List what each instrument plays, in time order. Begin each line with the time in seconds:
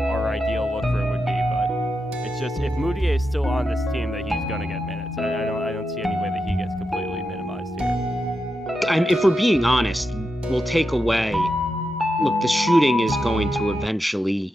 Already playing: upright bass C#2, tine electric piano C#3 C#4 E4 B4, clean electric guitar E5
0.41 clean electric guitar E5
0.82 upright bass B1, tine electric piano B2, clean electric guitar D#5
1.27 clean electric guitar F#5
1.69 tine electric piano D#4 F#4 B4
2.12 steel-string acoustic guitar A4
2.56 upright bass C#2, tine electric piano C#3
3.00 upright bass C#2
3.43 tine electric piano C#4 D#4 E4 F#5
3.66 tine electric piano E5
3.87 tine electric piano C#5
4.30 upright bass E2, tine electric piano E3, clean electric guitar G#5
5.17 tine electric piano B3 E4 G#4, clean electric guitar E5
6.04 upright bass F#2, tine electric piano F#3, clean electric guitar F#5
6.48 upright bass F#2
6.92 tine electric piano E4 F#4 A#4, clean electric guitar G#5
7.79 upright bass B1, tine electric piano B3, steel-string acoustic guitar G#4, clean electric guitar F#5
8.66 tine electric piano F#4 B4 F#5, clean electric guitar E5
8.76 clean electric guitar D#5
8.83 clean electric guitar E5
9.10 steel-string acoustic guitar F#4, clean electric guitar D#5
9.54 upright bass B1
9.99 upright bass B1
10.43 steel-string acoustic guitar F#3, tine electric piano F#4 B4 D#5
11.31 upright bass E2, tine electric piano E3, clean electric guitar B5
12.01 clean electric guitar A5
12.20 tine electric piano G#3 E4 B4
12.67 clean electric guitar B5
13.08 upright bass C#2, tine electric piano C#3, steel-string acoustic guitar G#3
13.12 clean electric guitar G#5
13.52 upright bass C#2, clean electric guitar G#5